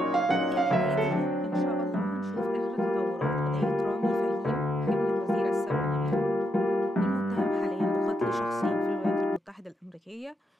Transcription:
Already playing: A#2 F#3 C#4 D#4 C#5
0.14 F5
0.29 A#2 F#3 C#4 D#4 F#5
0.57 F5
0.71 D2 F#3 E5
0.97 A4
1.11 F#3 C4 D4
1.52 F#3 C4 D4
1.94 G2
2.36 G3 A#3 F4
2.78 G3 A#3 F4
3.21 D2
3.62 G3 A#3 F4
4.02 G3 A#3 F4
4.45 D2
4.87 G3 A#3 F4
5.28 G3 A#3 F4
5.70 D2
6.12 G3 A#3 F4
6.54 G3 A#3 F4
6.96 G2
7.36 G3 D#4 F4
7.80 G3 D#4 F4
8.21 A#2
8.62 G3 D#4 F4
9.04 G3 D#4 F4

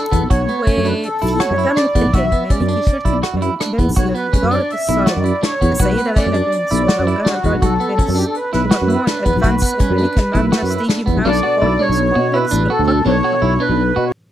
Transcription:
Already playing: A4
0.12 E2 B3, kick, closed hi-hat
0.22 B1
0.30 B1 F#4 C#5, kick, closed hi-hat
0.48 B3, closed hi-hat
0.67 C#4, kick, closed hi-hat
0.77 F#2
0.85 D4 B4, closed hi-hat
1.03 A4, closed hi-hat
1.22 B1 E4, closed hi-hat
1.39 F#4 C#5, cross-stick, closed hi-hat
1.50 F#2
1.58 E4, closed hi-hat
1.76 D4 D5, cross-stick, closed hi-hat
1.95 E2 B3, kick, closed hi-hat
2.05 B1
2.13 B1 F#4 E5, kick, closed hi-hat
2.32 B3, kick, closed hi-hat
2.49 C#4 D5, kick, closed hi-hat
2.60 F#2
2.68 D4, closed hi-hat
2.86 kick, closed hi-hat
3.05 B1 E4, kick, closed hi-hat
3.23 F#4, cross-stick, closed hi-hat
3.33 F#2
3.42 E4, closed hi-hat
3.60 D4, cross-stick, closed hi-hat
3.78 E2 B3, kick, closed hi-hat
3.89 B1
3.96 B1 F#4 C#5, kick, closed hi-hat
4.15 B3 B4, closed hi-hat
4.33 C#4, kick, closed hi-hat
4.43 F#2
4.51 D4 D5, closed hi-hat
4.70 E5, closed hi-hat
4.88 B1 E4, closed hi-hat
5.06 F#4 D5, snare, closed hi-hat
5.16 F#2
5.24 E4, closed hi-hat
5.43 D4 C#5, snare, closed hi-hat
5.61 E2 B3, kick, closed hi-hat
5.72 B1
5.80 B1 F#4 B4, kick, closed hi-hat
5.98 B3, closed hi-hat
6.16 C#4 D5, kick, snare, closed hi-hat
6.26 F#2
6.34 D4, closed hi-hat
6.52 closed hi-hat
6.71 B1 E4, closed hi-hat
6.88 F#4, snare, closed hi-hat
6.99 F#2
7.07 E4, closed hi-hat
7.25 D4 F#4, snare, closed hi-hat
7.44 E2 B3, kick, closed hi-hat
7.54 B1
7.62 B1 F#4 A4, kick, closed hi-hat
7.80 B3, closed hi-hat
7.98 C#4, kick, closed hi-hat
8.08 F#2
8.15 D4 G4, closed hi-hat
8.26 A4
8.35 B4, closed hi-hat
8.53 B1 E4 B4, snare, closed hi-hat
8.71 F#4, snare, closed hi-hat
8.81 F#2
8.88 E4, closed hi-hat
9.07 D4, snare, closed hi-hat
9.25 E2 B3, kick, closed hi-hat
9.36 B1
9.43 B1 F#4, kick, closed hi-hat
9.61 B3, kick, closed hi-hat
9.79 C#4, kick, closed hi-hat
9.90 F#2
9.98 D4, closed hi-hat
10.17 kick, snare, closed hi-hat
10.33 B1 E4, kick, closed hi-hat
10.52 F#4, snare, closed hi-hat
10.62 F#2
10.70 E4, closed hi-hat
10.89 D4, snare, closed hi-hat
11.06 E2 B3, kick, closed hi-hat
11.16 B1
11.25 B1 B2 B3 D4 A4 D5
11.43 F#4
11.62 B1 E4
11.79 D4 C#5
11.89 B1
12.15 B2 F#4
12.34 E4 B4
12.51 A1 D4
12.70 F#4 A4
12.79 D2
12.88 D4
13.05 B1 B2 B3 D4 A4 C#5
13.24 F#4
13.42 B1 E4
13.60 D4 B4
13.69 B1
13.96 B2 F#4
14.07 C#5

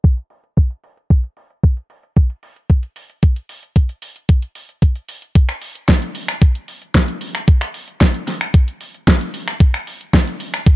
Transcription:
0.04 kick, closed hi-hat
0.17 closed hi-hat
0.30 open hi-hat
0.44 closed hi-hat
0.57 kick, closed hi-hat
0.70 closed hi-hat
0.84 open hi-hat
0.97 closed hi-hat
1.10 kick, closed hi-hat
1.24 closed hi-hat
1.37 open hi-hat
1.50 closed hi-hat
1.63 kick, closed hi-hat
1.77 closed hi-hat
1.90 open hi-hat
2.03 closed hi-hat
2.16 kick, closed hi-hat
2.30 closed hi-hat
2.43 open hi-hat
2.56 closed hi-hat
2.70 kick, closed hi-hat
2.83 closed hi-hat
2.96 open hi-hat
3.10 closed hi-hat
3.23 kick, closed hi-hat
3.36 closed hi-hat
3.49 open hi-hat
3.63 closed hi-hat
3.76 kick, closed hi-hat
3.89 closed hi-hat
4.02 open hi-hat
4.16 closed hi-hat
4.29 kick, closed hi-hat
4.42 closed hi-hat
4.55 open hi-hat
4.69 closed hi-hat
4.82 kick, closed hi-hat
4.96 closed hi-hat
5.09 open hi-hat
5.22 closed hi-hat
5.35 kick, closed hi-hat
5.49 finger snap, closed hi-hat
5.62 open hi-hat
5.75 closed hi-hat
5.88 kick, snare, closed hi-hat
6.02 closed hi-hat
6.15 open hi-hat
6.28 finger snap, closed hi-hat
6.42 kick, closed hi-hat
6.55 closed hi-hat
6.68 open hi-hat
6.82 closed hi-hat
6.95 kick, snare, closed hi-hat
7.08 closed hi-hat
7.21 open hi-hat
7.35 finger snap, closed hi-hat
7.48 kick, closed hi-hat
7.61 finger snap, closed hi-hat
7.74 open hi-hat
7.88 closed hi-hat
8.01 kick, snare, closed hi-hat
8.14 closed hi-hat
8.27 snare, open hi-hat
8.41 finger snap, closed hi-hat
8.54 kick, closed hi-hat
8.68 closed hi-hat
8.81 open hi-hat
8.94 closed hi-hat
9.07 kick, snare, closed hi-hat
9.21 closed hi-hat
9.34 open hi-hat
9.48 finger snap, closed hi-hat
9.60 kick, closed hi-hat
9.74 finger snap, closed hi-hat
9.87 open hi-hat
10.01 closed hi-hat
10.13 kick, snare, closed hi-hat
10.27 closed hi-hat
10.40 open hi-hat
10.54 finger snap, closed hi-hat
10.66 kick, closed hi-hat

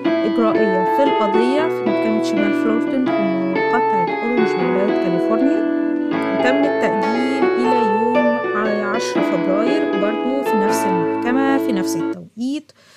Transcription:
0.04 A2 E4
0.55 A4
0.87 E4
1.06 G#4
1.34 F#4
1.58 B2
1.86 E4
2.37 D4
2.87 D4
3.06 C#3 E4
3.55 A4
4.07 C#3 G#4
4.37 D3 F#4
4.58 E2 G#3 B3
4.88 E4
5.40 D4
6.11 A2 E3 A3 C#4 E4
6.39 G#4
6.63 A4
6.93 B3
7.02 C#4
7.14 G#4
7.42 F#4
7.64 B2 A4
8.15 D5
8.44 F#4
8.65 C#5
8.94 B4
9.15 E2 G#3 D4 E4
9.66 G#4
9.93 G#4
10.46 A4
10.67 A2 A3 C#4 E4
11.48 E4
11.99 C#4

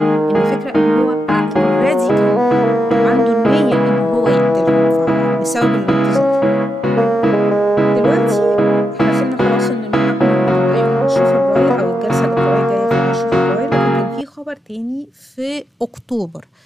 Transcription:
Already playing: D#3 G#3 A#3 G#4
0.35 D#3 G#3 A#3 G#4
0.74 D#3 G#3 A#3 D#4
1.28 D#3 G#3 A#3 G#4
1.55 D#3 F#3 G#3 A#3 G#4
2.09 C#3 G#3 B3 E4
2.37 B3
2.51 C#3 G#3 B3 E4
2.64 A#3
2.90 C#3 G#3 A#3 B3 E4
3.18 A#3
3.45 C#3 G#3 B3 E4
3.71 C#3 E3 G#3 B3 E4
4.26 C#3 E3 G#3 B3 E4
4.67 C#3 G#3 B3 E4
5.07 C#3 E3 G#3 B3 E4
5.61 C#3 G#3 B3 E4
5.88 C#3 G#3 B3 E4
6.15 C#4
6.42 C#3 G#3 B3 E4
6.83 C#3 G#3 B3 F#4
6.97 A#3
7.23 C#3 G#3 B3 E4
7.33 G#3
7.51 G#3
7.77 C#3 G#3 B3 E4
8.04 C#3 G#3 A#3 B3 E4
8.31 G#3
8.58 C#3 G#3 B3 E4
8.99 C#3 G#3 B3 E4
9.39 C#3 G#3 B3 F#4
9.93 C#3 G#3 B3 E4
10.20 C#3 F#3 G#3 B3 E4
10.47 C#3 F#3 A#3 F#4
10.75 A#3
11.02 C#4
11.16 C#3 F#3 A#3 F#4
11.55 C#3 F#3 A#3 F#4
11.70 B3
11.83 A#3
12.10 C#3 F#3 A#3 F#4
12.37 C#3 F#3 A#3 F#4
12.91 C#3 F#3 A#3 F#4
13.32 C#3 F#3 A#3 F#4
13.72 C#3 F#3 A#3 G#4

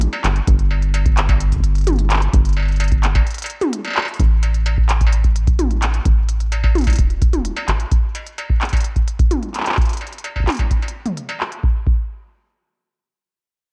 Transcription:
0.01 closed hi-hat
0.13 closed hi-hat, struck metal
0.24 G1, clap, closed hi-hat
0.36 closed hi-hat
0.47 G1, kick, closed hi-hat
0.59 closed hi-hat
0.71 struck metal
0.82 closed hi-hat
0.94 closed hi-hat, struck metal
1.06 kick, closed hi-hat
1.17 clap, closed hi-hat
1.29 kick, closed hi-hat, struck metal
1.40 closed hi-hat
1.52 kick, closed hi-hat, shaker
1.56 kick
1.60 kick, closed hi-hat
1.75 closed hi-hat
1.78 closed hi-hat
1.81 closed hi-hat
1.84 closed hi-hat
1.87 closed hi-hat, high tom
1.90 closed hi-hat
1.93 closed hi-hat
1.96 closed hi-hat
1.99 closed hi-hat
2.10 clap, closed hi-hat
2.13 clap
2.16 clap
2.19 clap, closed hi-hat
2.33 G1, kick, closed hi-hat
2.45 closed hi-hat
2.49 closed hi-hat
2.53 closed hi-hat, struck metal
2.60 struck metal
2.62 struck metal
2.65 closed hi-hat, struck metal
2.68 struck metal
2.71 closed hi-hat, struck metal
2.74 closed hi-hat, struck metal
2.77 closed hi-hat, struck metal
2.80 closed hi-hat, struck metal
2.88 kick, closed hi-hat
2.92 closed hi-hat
3.03 clap, closed hi-hat
3.15 kick, closed hi-hat, struck metal
3.26 closed hi-hat
3.30 closed hi-hat
3.34 closed hi-hat
3.38 closed hi-hat
3.42 closed hi-hat, struck metal
3.46 closed hi-hat
3.50 closed hi-hat
3.61 closed hi-hat, high tom, shaker
3.73 closed hi-hat
3.85 closed hi-hat, struck metal
3.88 struck metal
3.90 struck metal
3.93 clap, struck metal
3.96 struck metal
3.99 struck metal
4.02 struck metal
4.05 struck metal, shaker
4.14 closed hi-hat, shaker
4.19 A1, kick, closed hi-hat, shaker
4.43 closed hi-hat, struck metal
4.54 closed hi-hat
4.66 closed hi-hat, struck metal
4.78 kick
4.89 clap, closed hi-hat
5.01 kick, closed hi-hat
5.07 struck metal
5.13 closed hi-hat
5.24 kick, closed hi-hat
5.36 closed hi-hat
5.47 kick, closed hi-hat
5.59 closed hi-hat, high tom
5.71 closed hi-hat
5.82 clap, closed hi-hat
5.94 closed hi-hat
6.06 A1, kick, closed hi-hat
6.29 closed hi-hat
6.40 closed hi-hat
6.52 closed hi-hat, struck metal
6.64 kick, struck metal
6.75 closed hi-hat, high tom
6.78 closed hi-hat
6.81 closed hi-hat
6.84 kick, closed hi-hat
6.87 closed hi-hat, struck metal
6.90 closed hi-hat
6.93 closed hi-hat
6.96 E1, kick, closed hi-hat
6.99 closed hi-hat
7.10 closed hi-hat
7.22 kick, closed hi-hat
7.33 closed hi-hat, high tom
7.45 closed hi-hat
7.57 closed hi-hat, struck metal
7.68 A1, clap, closed hi-hat
7.80 closed hi-hat
7.92 kick, closed hi-hat
8.15 closed hi-hat, struck metal
8.26 closed hi-hat
8.38 closed hi-hat, struck metal
8.50 kick
8.61 clap, closed hi-hat
8.65 closed hi-hat
8.69 kick, closed hi-hat
8.73 closed hi-hat, struck metal
8.77 closed hi-hat
8.81 closed hi-hat
8.85 closed hi-hat
8.96 kick, closed hi-hat
9.08 closed hi-hat
9.19 kick, closed hi-hat
9.31 closed hi-hat, high tom
9.43 closed hi-hat
9.54 clap, closed hi-hat
9.57 clap
9.60 clap
9.63 clap
9.66 clap, closed hi-hat
9.69 clap
9.72 clap
9.75 kick, clap, closed hi-hat
9.81 closed hi-hat
9.85 closed hi-hat
9.89 closed hi-hat
9.93 closed hi-hat
9.97 closed hi-hat
10.01 closed hi-hat, struck metal
10.07 closed hi-hat
10.12 closed hi-hat
10.18 closed hi-hat
10.24 closed hi-hat, struck metal
10.36 kick, struck metal
10.40 kick
10.44 kick, clap, closed hi-hat, high tom
10.50 closed hi-hat
10.52 closed hi-hat
10.54 closed hi-hat
10.57 kick, closed hi-hat
10.59 closed hi-hat, struck metal
10.71 kick, closed hi-hat
10.82 closed hi-hat, struck metal
10.88 closed hi-hat
11.06 closed hi-hat, high tom
11.17 closed hi-hat
11.29 closed hi-hat, struck metal
11.40 clap
11.52 closed hi-hat
11.64 kick
11.87 kick

